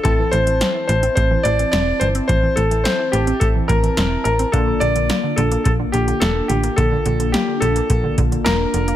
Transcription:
<<
  \new Staff \with { instrumentName = "Grand piano" } { \time 4/4 \key a \phrygian \tempo 4 = 107 a'8 c''4 c''8 c''8 d''8 d''8 c''8 | c''8 a'8 c''8 g'8 a'8 bes'4 bes'8 | a'8 d''4 a'8 a'8 g'8 a'8 g'8 | a'4 g'8 a'4 r8 bes'4 | }
  \new Staff \with { instrumentName = "Analog polysynth" } { \time 4/4 \key a \phrygian <c' e' a''>1~ | <c' e' a''>1 | <bes d' f'>1~ | <bes d' f'>1 | }
  \new Staff \with { instrumentName = "Synth arpeggio sound" } { \clef bass \time 4/4 \key a \phrygian e16 e16 e16 e16 c'16 e16 e16 c'16 r16 e16 e16 e16 c'16 r16 e16 c'16 | e16 e16 e16 e16 c'16 e16 e16 c'16 r16 e16 e16 e16 c'16 r16 e16 c'16 | d16 d16 d16 d16 bes16 d16 d16 bes16 r16 d16 d16 d16 bes16 r16 d16 bes16 | d16 d16 d16 d16 bes16 d16 d16 bes16 r16 d16 d16 d16 bes16 r16 d16 bes16 | }
  \new Staff \with { instrumentName = "FM bass" } { \clef bass \time 4/4 \key a \phrygian a,,8 a,,8. r16 a,,8 a,,8 a,,8 e,,8 g,,8 | a,,8 a,,8. r16 a,,8 a,,8 a,,8 e,,8 a,,8 | bes,,8 bes,,8. r16 bes,,8 bes,,8 bes,,8 e,,8 a,,8 | bes,,8 bes,,8. r16 bes,,8 bes,,8 bes,,8 e,,8 f,,8 | }
  \new DrumStaff \with { instrumentName = "Drums" } \drummode { \time 4/4 <hh bd>8 hh16 hh16 <hh sn>8 hh16 hh16 <hh bd>8 hh16 hh16 <hh sn>8 hh16 hh16 | <hh bd>8 hh16 hh16 <hh sn>8 hh16 hh16 <hh bd>8 <hh bd>16 hh16 <hh sn>8 hh16 hh16 | <hh bd>8 hh16 hh16 <hh sn>8 hh16 hh16 <hh bd>8 hh16 hh16 <hh sn>8 hh16 hh16 | <hh bd>8 hh16 hh16 <hh sn>8 hh16 hh16 <hh bd>8 <hh bd>16 hh16 <hh sn>8 hh16 hh16 | }
>>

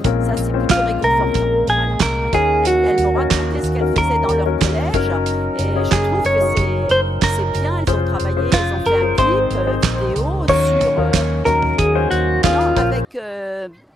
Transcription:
<<
  \new Staff \with { instrumentName = "Clean electric guitar" } { \time 4/4 \key ees \dorian \tempo 4 = 92 r4 f'8 bes'4 aes'8 bes'8 aes'8 | ges'2 bes'4 r4 | r4 aes'8 des''4 c''8 bes'8. r16 | r4 f'8 bes'8 c''4. r8 |
des''4. bes'8 aes'8 ges'8 f'8. r16 | }
  \new Staff \with { instrumentName = "Grand piano" } { \time 4/4 \key ees \dorian <c' des' f' bes'>8 r16 <c' des' f' c''>8. r16 <c' des' f' bes'>4. r16 <des' ees' ges' bes'>8~ | <des' ees' ges' bes'>8 r16 <des' ees' ges' bes'>8. r16 <des' ees' ges' bes'>8. r16 <des' ees' ges' bes'>8. <des' ees' ges' bes'>8~ | <des' ees' ges' bes'>8 r16 <des' ees' ges' aes'>8. r16 <des' ees' ges' aes'>4. r8. | <des' f' aes' c''>8 r16 <des' f' aes' c''>8. r16 <des' f' aes' c''>16 <c' ees' aes' c''>8 r16 <c' ees' aes' c''>4 r16 |
<des' ees' ges' bes'>8 r16 <des' ees' ges' bes'>8 r16 <des' ees' ges' bes'>8 r16 <des' ees' ges' c''>8 r16 <ges des' ees' aes'>8 <des' f' bes' c''>8 | }
  \new Staff \with { instrumentName = "Grand piano" } { \clef bass \time 4/4 \key ees \dorian bes,4. r2 ees8~ | ees4 r2. | r1 | r2 aes,4. r8 |
ees4. r2 bes,8 | }
  \new Staff \with { instrumentName = "Tonewheel organ" } { \time 4/4 \key ees \dorian <bes, aes bes>2.~ <bes, aes bes>8 <ees des' ges'>8~ | <ees des' ges'>2.~ <ees des' ges'>8 <ges des' ees' bes'>8~ | <ges des' ees' bes'>1 | <des f c''>2 <ees aes c'>2 |
<ees ges bes des'>2.~ <ees ges bes des'>8 <des c''>8 | }
  \new Staff \with { instrumentName = "Fingered electric bass" } { \clef bass \time 4/4 \key ees \dorian bes,,8 bes,,8 bes,,8 c,8 bes,,8 bes,,8 c,8 ees,8~ | ees,8 ees,8 ees,8 ees,8 ees,8 ees,8 ees,8 ges,,8~ | ges,,8 ges,,8 ges,,8 ges,,8 ges,,8 ges,,8 ges,,8 ges,,8 | f,,8 f,,8 f,,8 ges,,8 aes,,8 aes,,8 bes,,8 des,8 |
ees,8 r16 ees,16 ees,8 ees,8 ees,8 ees,8 ees,8 bes,,8 | }
  \new DrumStaff \with { instrumentName = "Drums" } \drummode { \time 4/4 <hh bd>8 hh8 <hc hh bd sn>8 hh8 <hh bd>8 hh8 <hc hh bd sn>8 <hh bd>8 | hh8 hh8 <hc hh bd sn>8 hh8 <hh bd>8 hh8 <hc hh bd sn>8 <hh bd>8 | hh8 hh8 <hc hh bd sn>8 hh8 <hh bd>8 hh8 <hc hh bd sn>8 hh8 | <hh bd>8 hh8 <hc hh bd sn>8 hh8 <hh bd>8 hh8 <hc hh bd sn>8 hh8 |
<cymc bd>8 <hh tomfh>8 <hc hh bd sn>8 <hh tomfh>16 tomfh16 <hh bd>8 hh8 <hc hh bd sn>16 hh16 <hh bd>8 | }
>>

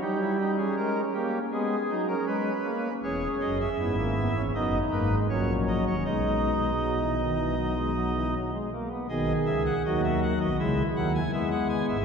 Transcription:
<<
  \new Staff \with { instrumentName = "Pipe organ" } { \time 4/4 \key gis \minor \tempo 4 = 80 << { g'8. gis'16 ais'8 g'8 gis'8. ais'16 b'4 | \key b \major cis''8 dis''16 e''4~ e''16 dis''8 b'8 cis''8 dis''16 cis''16 | dis''2.~ dis''8 r8 | dis''8 e''16 fis''16 dis''16 e''16 fis''16 dis''16 e''8 fis''16 gis''16 e''16 fis''16 gis''16 e''16 | } \\ { dis'16 e'16 dis'16 cis'4~ cis'16 b8 dis'16 cis'4~ cis'16 | gis'4 e'4 dis'4 cis'4 | dis'2.~ dis'8 r8 | gis'4 fis'4 e'4 b4 | } >> }
  \new Staff \with { instrumentName = "Pipe organ" } { \clef bass \time 4/4 \key gis \minor << { g4 gis8 ais8 gis8 fis8 gis8 ais8 | \key b \major cis'4 b16 ais16 b16 cis'16 b8 ais16 gis16 fis4 | gis4 fis16 e16 dis16 e16 fis16 gis16 fis16 e16 fis16 gis16 ais16 b16 | dis4 fis4 gis8 fis8 gis4 | } \\ { r1 | <e,, e,>8 <fis,, fis,>8 <gis,, gis,>8. <e,, e,>16 <fis,, fis,>8 <gis,, gis,>8 <ais,, ais,>8. <dis,, dis,>16 | <b,, b,>2.~ <b,, b,>8 r8 | <b,, b,>8 <cis, cis>8 <dis, dis>8. <b,, b,>16 <cis, cis>8 <dis, dis>8 <e, e>8. <gis,, gis,>16 | } >> }
>>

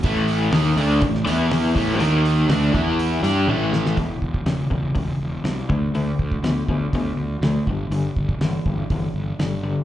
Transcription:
<<
  \new Staff \with { instrumentName = "Overdriven electric guitar" } { \time 4/4 \key e \minor \tempo 4 = 122 <a, e a>4 <dis ais dis'>8 <d a d'>8 <a, e>8 <e b e'>4 <a, e a>8 | <dis ais dis'>4 <d a d'>8 <e b e'>4 <g d' g'>8 <a, e a>4 | r1 | r1 |
r1 | }
  \new Staff \with { instrumentName = "Overdriven electric guitar" } { \clef bass \time 4/4 \key e \minor <a, e a>4 <dis ais dis'>8 <d a d'>8 <a, e>8 <e b e'>4 <a, e a>8 | <dis ais dis'>4 <d a d'>8 <e b e'>4 <g d' g'>8 <a, e a>4 | <e, b,>4 <e, cis>8 <e, cis>8 <e, cis>4 <e, b,>8 <d a>8 | <d a>4 <d b>8 <d b>8 <d b>4 <d a>8 <g, d>8 |
<g, d>4 <g, e>8 <g, e>8 <g, e>4 <g, d>8 <g, d>8 | }
  \new Staff \with { instrumentName = "Fingered electric bass" } { \clef bass \time 4/4 \key e \minor a,,4 dis,8 d,8 a,,8 e,4 a,,8 | dis,4 d,8 e,4 g,8 a,,4 | e,,8 e,,8 e,,8 e,,8 e,,8 e,,8 c,8 d,8 | d,8 d,8 d,8 d,8 d,8 d,8 d,8 g,,8 |
g,,8 g,,8 g,,8 g,,8 g,,8 g,,8 g,,4 | }
  \new DrumStaff \with { instrumentName = "Drums" } \drummode { \time 4/4 <hho bd>8 hho8 <hho sn>8 hho8 <hho bd>16 sn16 hho8 <hho sn>8 <hho bd>8 | hho8 hho8 <hho sn>8 <hho bd>8 hho8 hho8 tommh8 sn16 sn16 | <hho bd>8 bd16 bd16 <hho sn>8 bd8 <hho bd>4 <hho sn>8 bd8 | hho8 bd16 bd16 <hho sn>8 bd8 <hho bd>4 <hho sn>8 bd8 |
hho8 bd16 bd16 <hho sn>8 bd8 <hho bd>4 <hho sn>4 | }
>>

